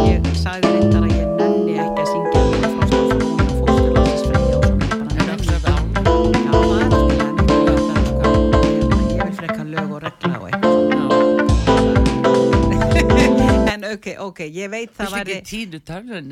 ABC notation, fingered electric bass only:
X:1
M:4/4
L:1/16
Q:"Swing 16ths" 1/4=105
K:Am
V:1 name="Fingered electric bass" clef=bass
E,,3 z2 ^G,,2 z8 z | A,,,2 z C,, z A,,, z G,,, C,,2 z A,,, z C,, C,, D,, | G,,,2 z A,,, z G,,, z F,,, A,,,2 z G,,, z A,,, F,,, G,,, | C,,2 z D,, z C,, z A,,, C,,2 z A,,, z C,, G,,, A,,, |
z16 | A,,,3 A,,, z4 G,,,2 z3 A,,, z D,, |]